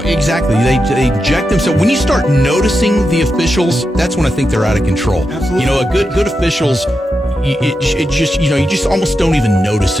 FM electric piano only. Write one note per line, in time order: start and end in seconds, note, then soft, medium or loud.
0.04 0.20 D4 medium
0.04 0.20 G4 medium
0.04 0.20 B4 medium
0.29 0.52 D4 medium
0.29 0.52 G4 medium
0.29 0.52 B4 medium
0.65 0.89 D4 medium
0.65 0.89 G4 medium
0.65 0.89 B4 medium
1.02 1.25 D4 medium
1.02 1.25 G4 medium
1.02 1.25 B4 medium
1.39 1.54 D4 medium
1.39 1.54 G4 medium
1.39 1.54 B4 medium
1.63 1.86 D4 medium
1.63 1.86 G4 medium
1.63 1.86 B4 medium
2.00 2.15 D4 medium
2.00 2.15 F#4 medium
2.00 2.15 B4 medium
2.24 2.47 D4 medium
2.24 2.47 F#4 medium
2.24 2.47 B4 medium
2.60 2.84 D4 medium
2.60 2.84 F#4 medium
2.60 2.84 B4 medium
2.97 3.20 D4 medium
2.97 3.20 F#4 medium
2.97 3.20 B4 loud
3.34 3.49 D4 medium
3.34 3.49 F#4 medium
3.34 3.49 B4 loud
3.58 3.81 D4 medium
3.58 3.81 F#4 medium
3.58 3.81 B4 loud
3.95 4.34 D4 medium
3.95 4.34 F#4 medium
3.95 4.34 B4 loud
4.56 4.63 D4 medium
4.56 4.63 F#4 medium
4.56 4.63 B4 loud
4.68 5.30 D4 medium
4.68 5.30 F#4 medium
4.68 5.30 B4 loud
5.90 6.13 D4 medium
5.90 6.13 F#4 medium
5.90 6.13 B4 medium
6.26 6.88 D4 medium
6.26 6.88 F#4 medium
6.26 6.88 B4 medium
7.60 7.76 D4 medium
7.60 7.76 F#4 medium
7.60 7.76 B4 medium
7.85 8.31 C#4 medium
7.85 8.31 F#4 medium
7.85 8.31 A#4 medium
8.58 8.66 C#4 medium
8.58 8.66 F#4 medium
8.58 8.66 A#4 medium
8.70 9.32 C#4 medium
8.70 9.32 F#4 medium
8.70 9.32 A#4 medium
9.80 9.98 D4 medium
9.80 9.98 F#4 medium
9.80 9.98 B4 medium